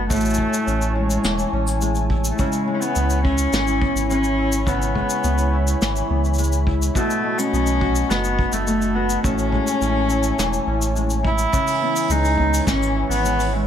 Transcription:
Already playing: F#1 D#3 A3 B3 F#4 A5
0.10 A1 A2 A3 E4 C#5 G#5, kick, shaker
0.16 shaker
0.20 shaker
0.25 shaker
0.30 shaker
0.34 shaker
0.38 kick
0.54 shaker
0.66 A1 C#4, shaker
0.82 shaker
0.95 G#3 E4
1.10 shaker
1.24 E1 E3, snare, shaker
1.39 shaker
1.52 A1 C#4
1.67 shaker
1.81 G#3, shaker
1.95 shaker
2.10 E4, kick
2.25 shaker
2.31 A3
2.38 C#3 G#3 E4 C#5 B5, kick, shaker
2.52 shaker
2.68 G#3
2.75 C#4
2.81 B3, shaker
2.96 C#2 B3, shaker
3.10 shaker
3.23 C#4 E4, kick
3.38 shaker
3.52 G#1 E3, snare, shaker
3.67 shaker
3.81 B3, kick
3.95 G#1, shaker
4.10 G#3 C#4, shaker
4.24 shaker
4.38 E4
4.52 shaker
4.66 C#3 B3 E4, kick, shaker
4.82 shaker
4.95 G#3, kick
5.10 shaker
5.24 C#2 B3, shaker
5.38 shaker
5.53 E4
5.67 shaker
5.81 G#1 E3, snare, shaker
5.96 shaker
6.10 C#2 B3
6.25 shaker
6.34 shaker
6.38 G#3, shaker
6.44 shaker
6.52 shaker
6.67 E4, kick
6.82 shaker
6.95 B2 A3 F#4 D#5 A5, kick, shaker
7.10 shaker
7.23 A3
7.38 C#4, shaker
7.53 B1 B3, shaker
7.67 shaker
7.81 F#4, kick
7.95 shaker
8.10 F#1 D#3 B3, snare, shaker
8.24 shaker
8.39 B3, kick
8.52 F#1 A3, shaker
8.67 A3, shaker
8.82 shaker
8.95 B3 F#4
9.10 shaker
9.24 A1 A2 C#4 E4 C#5 G#5, kick, shaker
9.38 shaker
9.52 G#3, kick
9.67 shaker
9.81 A1 C#4, shaker
10.10 E4, shaker
10.23 shaker
10.38 E1 E3, snare, shaker
10.53 shaker
10.67 A1 C#4
10.82 shaker
10.96 G#3, shaker
11.10 shaker
11.25 E4, kick
11.38 shaker
11.52 C#3 E3 C#5 G#5 B5, kick, shaker
11.67 open hi-hat, shaker
11.82 B3
11.95 open hi-hat, shaker
12.09 C#2 G#3 D#4, shaker
12.25 open hi-hat, shaker
12.38 B3, kick
12.54 open hi-hat, shaker
12.67 G#1 E3 C#4, kick, snare, shaker
12.83 shaker
12.95 E4
13.09 G#1 B3, open hi-hat, shaker
13.24 G#3, shaker
13.40 open hi-hat, shaker
13.52 G#3 E4

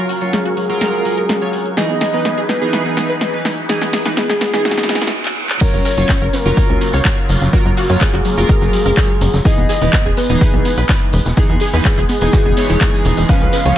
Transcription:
Already playing: F#3 C#4 F#4 A#4 F5, riser
0.09 F#4, open hi-hat
0.21 F#3 F4 C#5, closed hi-hat
0.33 F#3 G#4, snare, closed hi-hat
0.45 F#4, closed hi-hat
0.57 F#3, open hi-hat
0.69 F#3 F4 A#4, closed hi-hat
0.81 A#4, snare, closed hi-hat
0.94 F#3, closed hi-hat
1.05 F#3 F4 A#4, open hi-hat
1.18 A#4, closed hi-hat
1.29 snare, closed hi-hat
1.42 F#3 F4 C#5, closed hi-hat
1.53 open hi-hat
1.66 closed hi-hat
1.77 E3 D#4 G#4 B4 D#5, snare, closed hi-hat
1.90 B3, closed hi-hat
2.01 G#4, snare, open hi-hat
2.13 E3 B3 D#4 B4, closed hi-hat
2.25 B3, snare, closed hi-hat
2.38 G#4, closed hi-hat
2.49 B3 B4, snare, open hi-hat
2.62 E3 B3 D#4 G#4, closed hi-hat
2.73 B4, snare, closed hi-hat
2.85 B3, closed hi-hat
2.97 E3 B3 D#4 G#4, snare, open hi-hat
3.09 B4, closed hi-hat
3.21 snare, closed hi-hat
3.33 E3 D#4 B4, closed hi-hat
3.45 snare, open hi-hat
3.58 closed hi-hat
3.69 E3 D#4 G#4, snare, closed hi-hat
3.82 B3, snare, closed hi-hat
3.93 G#4, snare, open hi-hat
4.05 E3 B3 D#4 B4, snare, closed hi-hat
4.17 B3 G#4, snare, closed hi-hat
4.29 G#4, snare, closed hi-hat
4.41 B3, snare, open hi-hat
4.54 E3 B3 D#4 G#4, snare, closed hi-hat
4.65 F#4, snare, closed hi-hat, reverse cymbal
4.71 snare
4.78 B3, snare, closed hi-hat
4.83 snare
4.89 E3 B3 D#4 G#4, snare, open hi-hat
4.95 snare
5.02 E4, snare, closed hi-hat
5.07 snare
5.25 clap
5.49 clap
5.60 C#3 F#3 A#3 F4 A#4 C#5, kick, closed hi-hat, crash, tambourine
5.73 F#1 C#4, closed hi-hat
5.85 A#4, snare, closed hi-hat, open hi-hat, tambourine
5.97 F#1 F#3 C#4 F4 C#5, closed hi-hat, tambourine
6.09 C#4, kick, snare, clap, closed hi-hat, tambourine
6.21 F#1 A#4
6.33 C#4 A#4, snare, closed hi-hat, open hi-hat, tambourine
6.45 F#1 F#3 C#4 F4 A#4, snare, closed hi-hat, tambourine
6.57 C#5, kick, closed hi-hat, tambourine
6.69 C#2 C#4, closed hi-hat
6.81 C#4, closed hi-hat, open hi-hat, tambourine
6.93 C#2 C#5, closed hi-hat, tambourine
7.05 F#3 F4 C#5, kick, snare, clap, closed hi-hat
7.17 closed hi-hat
7.29 F#1, closed hi-hat, open hi-hat, tambourine
7.41 F#1, snare, closed hi-hat, tambourine
7.53 F#3 F4 F#4 A#4, kick, closed hi-hat, tambourine
7.65 F#2 F#3, closed hi-hat
7.77 F#4, open hi-hat, tambourine
7.89 F#2 F#3 F4 C#5, snare, closed hi-hat, tambourine
8.01 G#4, kick, snare, clap, closed hi-hat, tambourine
8.14 F#1 F#4, clap
8.25 F#3, closed hi-hat, open hi-hat, tambourine
8.37 F#1 F#3 F4 A#4, closed hi-hat, tambourine
8.48 A#4, kick, closed hi-hat, tambourine
8.61 F#1 F#3, snare, closed hi-hat
8.73 F#3, snare, closed hi-hat, open hi-hat, tambourine
8.85 F#1 A#4, closed hi-hat, tambourine
8.96 F#3 F4 C#5, kick, snare, clap, closed hi-hat, tambourine
9.10 closed hi-hat
9.21 F#1, closed hi-hat, open hi-hat, tambourine
9.34 F#1, snare, closed hi-hat, tambourine
9.45 E3 G#3 B3 D#4 G#4 D#5, kick, closed hi-hat, tambourine
9.57 E1 B3, closed hi-hat
9.69 G#4, snare, closed hi-hat, open hi-hat, tambourine
9.81 E1 E3 B3 D#4 B4, closed hi-hat, tambourine
9.93 B3, kick, snare, clap, closed hi-hat, tambourine
10.06 E1 G#4
10.17 B3 B4, snare, closed hi-hat, open hi-hat, tambourine
10.29 E1 E3 B3 D#4 G#4, snare, closed hi-hat, tambourine
10.41 B4, kick, closed hi-hat, tambourine
10.53 B1 B3, closed hi-hat
10.65 B3, closed hi-hat, open hi-hat, tambourine
10.77 B1 B4, closed hi-hat, tambourine
10.89 E3 D#4 B4, kick, snare, clap, closed hi-hat
11.02 closed hi-hat
11.13 E1, closed hi-hat, open hi-hat, tambourine
11.26 E1, snare, closed hi-hat, tambourine
11.37 E3 D#4 G#4, kick, closed hi-hat, tambourine
11.50 E2 B3, closed hi-hat
11.60 G#4, open hi-hat, tambourine
11.73 E2 E3 B3 D#4 B4, snare, closed hi-hat, tambourine
11.85 B3 G#4, kick, snare, clap, closed hi-hat, tambourine
11.97 E1 G#4, clap
12.09 B3, closed hi-hat, open hi-hat, tambourine
12.21 E1 E3 B3 D#4 G#4, closed hi-hat, tambourine
12.33 F#4, kick, snare, closed hi-hat, tambourine
12.45 E1 B3, closed hi-hat
12.57 E3 B3 D#4 C#5, snare, closed hi-hat, open hi-hat, tambourine
12.69 E1 E4, snare, closed hi-hat, tambourine
12.80 kick, snare, clap, closed hi-hat, tambourine
12.93 E3 D#4 G#4, closed hi-hat
13.05 E1, closed hi-hat, open hi-hat, tambourine
13.17 E1, snare, closed hi-hat, tambourine
13.29 F3 C#4 B4 F5, kick, closed hi-hat, tambourine
13.41 C#2 C#4, closed hi-hat
13.53 B4, snare, closed hi-hat, open hi-hat, tambourine
13.65 C#2 F3 C#4 C#5, closed hi-hat, tambourine

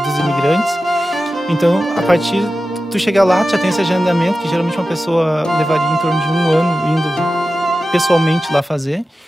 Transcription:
Already playing: F3 F4 G4
0.04 G5
0.18 F3 G4
0.26 F4 F5
0.82 F4 F5
1.12 D4 D5
1.26 D4
1.32 C4 C5
1.73 D4
1.81 D5
1.96 A#2 A#3
2.03 A#4
2.07 G4
2.12 A#3 A#4
2.20 A#3
2.28 A#3
2.36 A#3
2.41 A#3
2.48 A#3
2.55 A#3
2.64 A#3
2.70 A#3
3.27 D4 D5
3.73 A#3 A#4
4.45 D4
4.69 C5
4.76 A#4
4.86 G4
4.94 A#4
5.45 F3 F4 F5
5.69 F4 F5
6.10 G4 G5
6.33 G4 G5
6.53 F4 F5
6.96 G4 G5
7.17 F3 F4 F5
7.25 F4
7.34 F4
7.41 F4
7.46 F4
7.54 F4
7.62 F4
7.68 F4
7.81 G4 G5
8.44 G5 A#5
8.49 G4

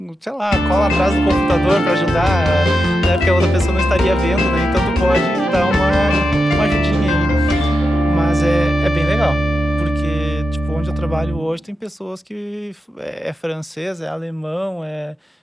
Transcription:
0.52 D2 D4 A4, kick, closed hi-hat
0.72 C4, closed hi-hat
0.90 A3 F4 C5, snare, closed hi-hat
1.10 D3 A4, closed hi-hat
1.30 C2 F4 G4 C5, kick, snare, closed hi-hat
1.50 D2 A2 D5, kick, closed hi-hat
1.68 C4 A4 F5, snare, closed hi-hat
1.87 F4 D5, closed hi-hat
2.06 A1 D2 A4 C5, kick, closed hi-hat
2.24 F2 A4 C5, kick, closed hi-hat
2.46 F2 C4, kick, closed hi-hat
2.66 A3 C5, snare, closed hi-hat
2.84 F3 A4, kick, closed hi-hat
3.03 F2 E4 F5, kick, closed hi-hat
3.21 F2 C3 E5, kick, closed hi-hat
3.40 C4 D5, snare, closed hi-hat
3.60 C#2 E4 C5, kick, closed hi-hat
3.79 F2 C5, snare, closed hi-hat
3.98 C2 C3 E3 A#3 C4 A#4, kick, closed hi-hat
4.03 C4 E4
4.18 C4, closed hi-hat
4.37 A#3 E4 C5, snare, closed hi-hat
4.56 E3 G4, snare, closed hi-hat
4.75 A#1 E4 G4 A#4, kick, closed hi-hat
4.89 C5
4.94 C2 C3 C5, kick, closed hi-hat
5.09 A4
5.15 C4 E5, snare, closed hi-hat
5.34 D4 D5, closed hi-hat
5.39 G4
5.44 E4
5.48 C5
5.53 G2 C3 C5, kick, snare, closed hi-hat
5.71 D2 A4, kick, closed hi-hat
5.90 D2 C4 C5, kick, closed hi-hat
6.09 A3 C5 D5, snare, closed hi-hat
6.31 D3 A4, kick, closed hi-hat
6.51 D2 F4 F5, kick, closed hi-hat
6.70 D2 A2 E5, kick, closed hi-hat
6.91 C4 D5, snare
7.08 D2 D4 C5, mid tom
7.21 F4
7.29 D2 C5, floor tom
7.48 D2 D5 F5, kick, crash
7.56 A5
7.61 D3 D6
7.71 A3
7.81 C4
7.91 F4

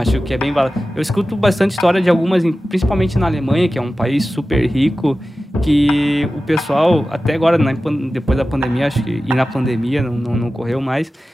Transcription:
0.06 taiko, taiko low-mid, taiko high
0.41 taiko rim
0.59 taiko high
0.76 taiko low-mid, taiko high
1.09 taiko low-mid
1.27 taiko high
1.45 taiko low-mid, taiko high
1.78 taiko rim
1.96 taiko high
2.13 taiko high
2.31 taiko high
2.64 taiko high
2.82 taiko, taiko low-mid, taiko mid, taiko high
2.99 taiko low-mid, taiko mid
3.15 taiko, taiko low-mid, taiko mid
3.34 taiko high
3.50 taiko low-mid, taiko mid, taiko high
4.02 taiko low-mid, taiko mid, taiko high
4.19 taiko high
4.52 taiko, taiko low-mid, taiko mid
4.70 taiko high
4.86 taiko high
5.03 taiko high
5.37 taiko high
5.54 taiko, taiko low-mid, taiko high
5.89 taiko rim
6.06 taiko high
6.23 taiko low-mid, taiko high
6.58 taiko rim
6.75 taiko high
6.91 taiko low-mid, taiko high
7.25 taiko low-mid
7.43 taiko high
7.60 taiko low-mid, taiko high
7.77 taiko high
8.11 taiko high
8.28 taiko, taiko mid, taiko high
8.63 taiko rim
8.81 taiko high
8.96 taiko mid, taiko high
9.31 taiko rim
9.48 taiko high
9.65 taiko mid, taiko high
9.99 taiko mid
10.16 taiko high
10.33 taiko mid, taiko high
10.49 taiko high

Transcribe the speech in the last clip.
acho que é bem válido. Eu escuto bastante história de algumas, principalmente na Alemanha, que é um país super rico, que o pessoal, até agora, na depois da pandemia, acho que, e na pandemia não, não, não ocorreu mais,